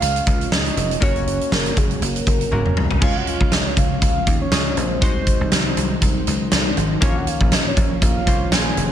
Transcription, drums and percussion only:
0.02 closed hi-hat medium
0.16 closed hi-hat soft
0.27 kick medium
0.27 closed hi-hat medium
0.41 closed hi-hat soft
0.52 snare loud
0.66 closed hi-hat soft
0.77 closed hi-hat medium
0.91 closed hi-hat medium
1.02 kick loud
1.02 closed hi-hat medium
1.16 closed hi-hat soft
1.27 closed hi-hat medium
1.41 closed hi-hat soft
1.52 snare medium
1.66 closed hi-hat soft
1.77 kick medium
1.77 closed hi-hat medium
1.91 closed hi-hat soft
2.02 closed hi-hat medium
2.16 closed hi-hat medium
2.27 kick medium
2.27 closed hi-hat medium
2.41 closed hi-hat medium
2.52 high tom soft
2.66 mid tom medium
2.77 mid tom medium
2.91 floor tom medium
3.02 kick loud
3.02 crash medium
3.27 closed hi-hat medium
3.41 kick medium
3.52 snare medium
3.52 closed hi-hat medium
3.77 kick medium
3.77 closed hi-hat medium
4.02 kick loud
4.02 closed hi-hat medium
4.27 kick medium
4.27 closed hi-hat medium
4.52 snare loud
4.52 closed hi-hat medium
4.77 closed hi-hat medium
5.02 kick loud
5.02 closed hi-hat medium
5.27 kick medium
5.27 closed hi-hat medium
5.52 snare loud
5.52 closed hi-hat medium
5.77 closed hi-hat medium
6.02 kick medium
6.02 closed hi-hat medium
6.27 closed hi-hat medium
6.52 snare loud
6.52 closed hi-hat medium
6.77 closed hi-hat medium
7.02 kick loud
7.02 closed hi-hat medium
7.27 closed hi-hat medium
7.41 kick medium
7.52 snare loud
7.52 closed hi-hat medium
7.77 kick medium
7.77 closed hi-hat medium
8.02 kick loud
8.02 closed hi-hat medium
8.27 kick medium
8.27 closed hi-hat medium
8.52 snare loud
8.52 closed hi-hat medium
8.77 closed hi-hat medium

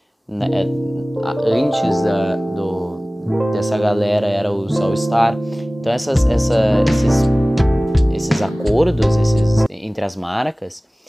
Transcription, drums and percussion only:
6.16 kick loud
6.16 closed hi-hat medium
6.51 shaker soft
6.87 snare medium
6.87 closed hi-hat medium
7.23 shaker soft
7.58 kick medium
7.58 closed hi-hat medium
7.95 kick medium
7.95 closed hi-hat soft
7.95 shaker soft
8.31 snare loud
8.31 closed hi-hat medium
8.66 shaker soft
9.02 closed hi-hat medium
9.37 shaker soft

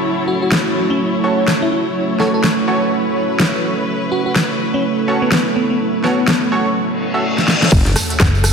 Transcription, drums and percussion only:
0.52 snare loud
1.48 snare loud
2.20 snare soft
2.44 snare loud
3.40 snare loud
4.36 snare loud
5.32 snare loud
6.04 snare soft
6.28 snare loud
7.38 snare soft
7.48 snare medium
7.62 snare medium
7.72 kick loud
7.72 crash loud
7.72 tambourine soft
7.86 snare soft
7.86 closed hi-hat medium
7.86 tambourine soft
7.96 cross-stick medium
7.96 open hi-hat loud
7.96 tambourine medium
8.10 closed hi-hat medium
8.10 tambourine soft
8.20 kick loud
8.20 cross-stick medium
8.20 snare loud
8.20 tambourine soft
8.35 tambourine soft
8.44 cross-stick medium
8.44 open hi-hat loud
8.44 tambourine medium

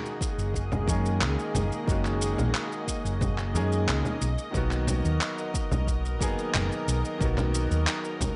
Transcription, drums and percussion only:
0.06 shaker soft
0.21 kick medium
0.21 shaker medium
0.39 shaker soft
0.54 kick medium
0.54 shaker soft
0.72 low conga medium
0.72 shaker soft
0.88 kick loud
0.88 shaker medium
1.06 shaker soft
1.21 clap medium
1.21 shaker soft
1.39 shaker soft
1.55 low conga medium
1.55 shaker medium
1.72 shaker soft
1.88 kick loud
1.88 shaker soft
2.05 clap soft
2.05 shaker soft
2.22 shaker medium
2.38 low conga medium
2.38 shaker soft
2.55 clap loud
2.55 shaker soft
2.72 shaker soft
2.88 kick medium
2.88 shaker medium
3.06 shaker soft
3.21 kick loud
3.21 low conga medium
3.21 shaker soft
3.38 clap soft
3.38 shaker soft
3.55 shaker medium
3.72 shaker soft
3.88 clap medium
3.88 shaker soft
4.05 low conga medium
4.05 shaker soft
4.22 shaker medium
4.38 shaker soft
4.54 kick loud
4.54 shaker soft
4.71 clap soft
4.71 shaker soft
4.87 low conga medium
4.87 shaker medium
5.05 shaker soft
5.21 clap medium
5.21 shaker soft
5.38 shaker soft
5.54 kick loud
5.54 shaker medium
5.71 low conga medium
5.71 shaker soft
5.87 kick medium
5.87 shaker soft
6.05 shaker soft
6.21 kick loud
6.21 shaker medium
6.39 shaker soft
6.54 clap medium
6.54 low conga medium
6.54 shaker soft
6.72 shaker soft
6.88 shaker medium
7.05 shaker soft
7.21 kick loud
7.21 shaker soft
7.38 clap soft
7.38 low conga medium
7.38 shaker soft
7.54 shaker medium
7.71 shaker soft
7.87 clap medium
7.87 shaker soft
8.05 shaker soft
8.21 kick medium
8.21 low conga medium
8.21 shaker medium

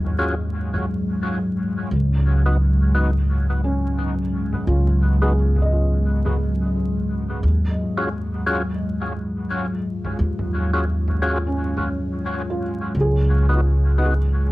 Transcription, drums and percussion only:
0.05 low conga medium
0.73 low conga medium
4.53 low conga soft
4.87 low conga soft
5.56 low conga soft
6.25 low conga medium
10.04 low conga soft
10.39 low conga soft
11.08 low conga soft
11.77 low conga medium

